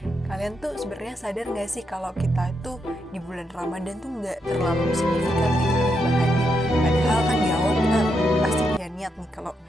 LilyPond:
<<
  \new Staff \with { instrumentName = "Violin section" } { \time 3/4 \key e \minor \tempo 4 = 85 r4 b'4 b'4 | r4 b'4 b'4 | b'16 c''8. a''4 g''4 | fis''4. e''8 dis''4 | }
  \new Staff \with { instrumentName = "Violin section" } { \time 3/4 \key e \minor r4 g'4 g'4 | r4 g'4 g'4 | g'8 <e' b'>8 g'8 <e' b'>8 g'8 <e' b'>8 | <dis' b'>8 <fis' a'>8 <dis' b'>8 <fis' a'>8 <dis' b'>8 <fis' a'>8 | }
  \new Staff \with { instrumentName = "Viola section" } { \time 3/4 \key e \minor r4 e'4 e'4 | r4 e'4 e'4 | <e b>8 g8 <e b>8 g8 <e b>8 g8 | <fis b>8 <a dis'>8 <fis b>8 <a dis'>8 <fis b>8 <a dis'>8 | }
  \new Staff \with { instrumentName = "Cello section" } { \clef bass \time 3/4 \key e \minor e,4 r2 | e,4 r2 | e,4 e,4 e,4 | dis,4 dis,4 dis,4 | }
  \new Staff \with { instrumentName = "Double bass section" } { \clef bass \time 3/4 \key e \minor e,,4 r2 | e,,4 r2 | e,,4 e,,4 e,,4 | dis,4 dis,4 dis,4 | }
>>